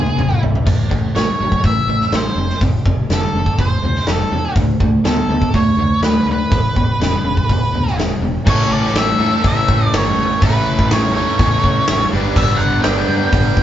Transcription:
Already playing: overdriven electric guitar E2 B2, lead electric guitar G#4
0.06 high tom
0.16 picked electric bass E1, overdriven electric guitar E2 B2, mid tom
0.30 mid tom
0.41 picked electric bass G#1, overdriven electric guitar E2 B2, floor tom
0.55 floor tom
0.66 picked electric bass A1, overdriven electric guitar A2 E3, kick, open hi-hat, crash
0.90 picked electric bass A1, overdriven electric guitar A2 E3, kick
1.15 picked electric bass A1, overdriven electric guitar A2 F#3, lead electric guitar C#5, snare, open hi-hat
1.40 picked electric bass A1, overdriven electric guitar A2 F#3
1.52 kick
1.64 picked electric bass A1, overdriven electric guitar A2 E3, lead electric guitar E5, kick, open hi-hat
1.87 picked electric bass A1, overdriven electric guitar A2 E3
2.01 snare
2.12 picked electric bass A1, overdriven electric guitar A2 E3, lead electric guitar C5, snare, open hi-hat
2.36 picked electric bass F1, overdriven electric guitar F2 C3
2.50 snare
2.61 picked electric bass F1, overdriven electric guitar F2 C3, kick, open hi-hat
2.86 picked electric bass F1, overdriven electric guitar F2 C3, kick
3.10 picked electric bass F1, overdriven electric guitar F2 D3, lead electric guitar A4, snare, open hi-hat
3.33 picked electric bass F1, overdriven electric guitar F2 D3
3.46 kick
3.59 picked electric bass F1, overdriven electric guitar F2 C3, lead electric guitar C5, kick, open hi-hat
3.82 picked electric bass D2, overdriven electric guitar F2 C3
3.95 snare
4.07 picked electric bass F1, overdriven electric guitar F2 C3, lead electric guitar A4, snare, open hi-hat
4.32 picked electric bass E2, overdriven electric guitar F2 C3
4.55 picked electric bass D2, overdriven electric guitar D3 A3, kick, open hi-hat
4.80 picked electric bass D2, overdriven electric guitar D3 A3, kick
5.04 picked electric bass D2, overdriven electric guitar D3 B3, lead electric guitar A4, snare, open hi-hat
5.28 picked electric bass D2, overdriven electric guitar D3 B3
5.42 kick
5.54 picked electric bass D2, overdriven electric guitar D3 A3, lead electric guitar C#5, kick, open hi-hat
5.77 picked electric bass D2, overdriven electric guitar D3 A3
6.01 picked electric bass D2, overdriven electric guitar D3 A3, lead electric guitar B4, snare, open hi-hat
6.26 picked electric bass D2, overdriven electric guitar D3 A3
6.32 lead electric guitar B4
6.51 picked electric bass E1, overdriven electric guitar E2 B2, kick, open hi-hat
6.76 picked electric bass E1, overdriven electric guitar E2 B2, kick
7.00 picked electric bass E1, overdriven electric guitar E2 C#3, snare, open hi-hat
7.25 picked electric bass E1, overdriven electric guitar E2 C#3
7.37 kick
7.49 picked electric bass E1, overdriven electric guitar E2 B2, kick, open hi-hat
7.73 picked electric bass D2, overdriven electric guitar E2 B2
7.87 snare
7.96 picked electric bass E1, overdriven electric guitar E2 B2, snare, open hi-hat
8.20 picked electric bass E1, overdriven electric guitar E2 B2
8.45 picked electric bass A1, overdriven electric guitar A2 E3 A3 C#4 E4 A4, lead electric guitar C#5, kick, crash
8.70 picked electric bass A1, lead electric guitar D5
8.85 snare
8.94 picked electric bass A1, lead electric guitar E5, snare, open hi-hat
9.18 picked electric bass A2, overdriven electric guitar A2 E3 A3 C#4 E4 A4
9.43 picked electric bass A1, overdriven electric guitar A2 E3 A3 C#4 E4, lead electric guitar E5, kick, open hi-hat
9.68 picked electric bass A1, kick
9.92 picked electric bass G1, lead electric guitar C#5, snare, open hi-hat
10.17 picked electric bass A1
10.40 picked electric bass A1, overdriven electric guitar A2 E3 A3 C#4 E4, kick, open hi-hat
10.44 overdriven electric guitar E4 A4, lead electric guitar B4
10.79 kick
10.91 picked electric bass A1, lead electric guitar C#5, snare, open hi-hat
11.15 overdriven electric guitar A2 E3 A3 C#4 E4 A4, lead electric guitar C#5
11.38 picked electric bass E2, overdriven electric guitar A2 E3 A3 C#4 E4, kick, open hi-hat
11.64 picked electric bass A1, kick
11.87 picked electric bass A1, snare, open hi-hat
12.11 picked electric bass G1, overdriven electric guitar G2 D3 G3 B3 D4 G4
12.16 overdriven electric guitar B4
12.36 picked electric bass G1, lead electric guitar E5, kick, crash
12.57 picked electric bass G1, lead electric guitar F#5
12.82 picked electric bass G1, overdriven electric guitar G2 D3 G3 B3 D4 G4, lead electric guitar G5, snare, open hi-hat
12.87 overdriven electric guitar B4
13.08 picked electric bass G2, overdriven electric guitar G2 D3 G3 B3 D4
13.30 picked electric bass G1, lead electric guitar G5, kick, open hi-hat
13.57 picked electric bass G1, kick

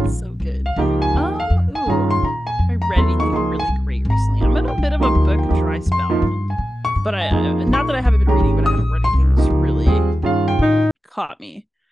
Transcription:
0.04 upright bass A#1
0.40 upright bass C2
0.66 grand piano F5
0.76 upright bass C#2, grand piano F3 A#3 D#4 G4 G5
1.02 grand piano G#5
1.14 upright bass D#2, grand piano G5
1.40 grand piano F5
1.50 upright bass F2
1.74 grand piano G#5, muted upright bass stroke
1.86 upright bass G2, grand piano D#3 C#4 F4 G#4 A#5
2.11 grand piano C6
2.23 upright bass A#2, grand piano A#5
2.47 grand piano G#5
2.59 upright bass F2
2.82 grand piano A#5
2.96 upright bass D#2, grand piano F#3 B3 E4 A4 C6
3.19 grand piano F3 A#3 D#4 G#4 C#6
3.32 upright bass C#2, grand piano F3 A#3 D#4 G#4 C6
3.59 grand piano G#5
3.68 upright bass C2
4.05 upright bass G#1
4.10 grand piano A#5
4.41 upright bass A#1, grand piano F3 A#3 D#4 G4
4.68 grand piano G5
4.78 upright bass C2
5.00 grand piano F3 A#3 D#4 G4 C6
5.15 upright bass D2
5.39 grand piano G5
5.49 upright bass D#2, grand piano F3 A#3 D#4 G4
5.86 upright bass F2
5.92 grand piano C6
6.10 grand piano F3 A#3 D#4 F4
6.22 upright bass G2
6.50 grand piano G#5
6.58 upright bass A#2
6.85 grand piano C#6
6.96 upright bass G2
7.21 grand piano G#5
7.31 upright bass F2, grand piano F3 A#3 D#4 G#4
7.67 upright bass A#1
7.73 grand piano C#6
8.05 upright bass C2
8.27 grand piano D#3 G#3 C#4 G4 A#5
8.40 upright bass G#1
8.66 grand piano D#6
8.77 upright bass A#1
9.04 grand piano C6
9.13 upright bass C2
9.37 grand piano F3 A#3 D#4 G4
9.50 upright bass C#2
9.86 upright bass D#2, grand piano G3 C4 F4 G#4
10.22 upright bass G2, grand piano D#3 C#4 F4 G#4 F5
10.48 grand piano G5
10.59 upright bass A2, alto saxophone D#4

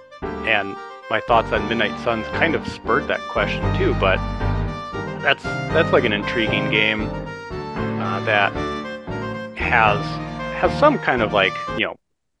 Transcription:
0.11 bandoneon D5
0.22 upright bass D2, grand piano D2 D3 G3 A#3 G4, bandoneon G4
0.76 bandoneon A#4
0.90 bandoneon C5
1.02 bandoneon C5
1.28 upright bass G1, grand piano G1 G2 D3 G3 A#3 G4, string section A#3 D4 G4, bandoneon A#4
1.53 grand piano D2 D3 G3 A#3, upright bass D2, string section A#3 D4 G4, bandoneon D5
1.57 grand piano G4
1.83 bandoneon D5
2.09 bandoneon C5
2.32 upright bass G1, grand piano G1 G2 D3 G3 A#3 G4, string section A#3 D4 G4
2.49 bandoneon D5
2.63 bandoneon A#4
2.84 upright bass D2, grand piano D2 D3 G3 A#3 G4, string section A#3 D4 G4, bandoneon C5
3.00 bandoneon D5
3.12 bandoneon D5
3.36 upright bass G1, grand piano G1 G2 D#3 G3 A#3 G4, string section A#3 D#4 G4, bandoneon C5
3.61 upright bass G1, grand piano G1 G2 D#3 G3 A#3, string section A#3 D#4 G4, bandoneon D#5
3.65 grand piano G4
3.90 bandoneon D#5
4.16 bandoneon D5
4.40 grand piano G1 G2 D#3 G3 A#3 G4, upright bass G1, string section A#3 D#4 G4
4.54 bandoneon D#5
4.67 bandoneon D5
4.92 upright bass G1, grand piano G1 G2 D#3 G3 A#3 G4, string section A#3 D#4 G4, bandoneon A#4
5.07 bandoneon C5
5.19 bandoneon A#4
5.44 upright bass C2, grand piano C2 C3 D#3 C4 D4 G4, string section C4 D4 D#4, bandoneon F5
5.68 grand piano G1 G2 D#3 C4 D4, upright bass G1, string section C4 D4, bandoneon D#5
5.72 grand piano G4
5.95 bandoneon D5
6.22 bandoneon C5
6.46 grand piano C2 C3 D#3 C4 D4 G4, upright bass C2, string section C4 D4 D#4
6.74 bandoneon A#4
6.98 upright bass G1, grand piano G1 G2 D#3 C4 D4 G4, string section C4 D4 D#4, bandoneon A4
7.13 bandoneon A#4
7.26 bandoneon A#4
7.50 upright bass D2, grand piano D2 D3 F#3 A3 F#4, string section A3 D4 F#4, bandoneon A4
7.74 grand piano A1 A2 D3 F#3 A3 F#4, upright bass A1, string section A3 D4 F#4, bandoneon C5
8.04 bandoneon D5
8.44 bandoneon C5
8.54 upright bass D2, grand piano D2 D3 F#3 A3 F#4, string section A3 D4 F#4, bandoneon D5
8.84 bandoneon C5
9.06 grand piano A1 A2 D3 F#3 A3 F#4, upright bass A1, string section A3 D4 F#4
9.10 bandoneon A#4
9.22 bandoneon C5
9.34 bandoneon C5
9.58 upright bass D#2, grand piano D#2 D#3 F3 A#3 F4, string section A#3 D#4 F4, bandoneon A#4
9.84 grand piano A#1 A#2 D#3 F3 A#3, upright bass A#1, string section A#3 D#4 F4, bandoneon D5
9.88 grand piano F4
10.12 bandoneon D5
10.19 bandoneon D#5
10.26 bandoneon D5
10.39 bandoneon C5
10.64 upright bass D#2, grand piano D#2 D#3 F3 A#3 F4, string section A#3 D#4 F4
10.77 bandoneon D5
10.90 bandoneon A#4
11.16 grand piano A#1 A#2 D#3 F3 A#3 F4, upright bass A#1, string section A#3 D#4 F4, bandoneon C5
11.29 bandoneon D5
11.42 bandoneon D5
11.67 grand piano D#2 D#3 G#3 C4 G#4, upright bass D#2, string section C4 D#4 G#4, bandoneon C5

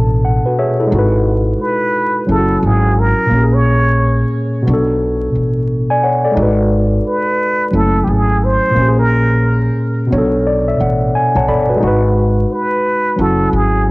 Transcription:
Already playing: upright bass A1, tine electric piano B2 B3 D4 A4 A5
0.25 tine electric piano F#5
0.46 tine electric piano F#4 B4
0.59 tine electric piano G#4 C#5 E5
0.80 tine electric piano E4 A4
0.87 tine electric piano G#3 D#4
0.92 upright bass G#1, tine electric piano F#4
0.98 tine electric piano B4
1.62 muted trumpet B4
2.26 upright bass F#1, tine electric piano F#3 C#4 E4
2.31 tine electric piano G#4, muted trumpet A4
2.38 tine electric piano F#4
2.62 upright bass G#1, muted trumpet G#4
2.99 muted trumpet A#4
3.26 tine electric piano A#2 A#3
3.31 upright bass A#1, tine electric piano C#4
3.37 tine electric piano G4
3.43 tine electric piano G#4
3.53 muted trumpet C#5
4.62 tine electric piano B2 B3
4.67 upright bass B1, tine electric piano D4
4.73 tine electric piano A4
5.35 upright bass A1
5.90 tine electric piano D5 G#5
6.04 tine electric piano C#5 F#5
6.25 tine electric piano A4 D5
6.32 tine electric piano G#3 D#4
6.37 upright bass G#1, tine electric piano F#4
6.43 tine electric piano B4
7.08 muted trumpet B4
7.71 upright bass F#1, tine electric piano F#3 C#4 E4
7.75 tine electric piano A3, muted trumpet A4
8.04 upright bass G#1, muted trumpet G4
8.10 muted trumpet G#4
8.44 muted trumpet C5
8.71 tine electric piano A#2
8.75 upright bass A#1, tine electric piano A#3 C#4
8.82 tine electric piano G4
8.88 tine electric piano G#4
8.99 muted trumpet A#4
10.07 tine electric piano B2 B3
10.12 upright bass B1, tine electric piano D4 C#5
10.18 tine electric piano A4
10.47 tine electric piano D5
10.68 tine electric piano E5
10.80 upright bass A1, tine electric piano F#5
11.15 tine electric piano G#5
11.36 upright bass B1, tine electric piano C#5 F#5 A5
11.48 upright bass G1, tine electric piano A4 D5 B5
11.69 tine electric piano F#4 B4
11.77 tine electric piano G#3 D#4
11.83 upright bass G#1, tine electric piano F#4
11.88 tine electric piano B4
12.53 muted trumpet B4
13.16 upright bass F#1, tine electric piano F#3 C#4 E4
13.21 tine electric piano F#4, muted trumpet A4
13.53 upright bass G#1, muted trumpet G#4

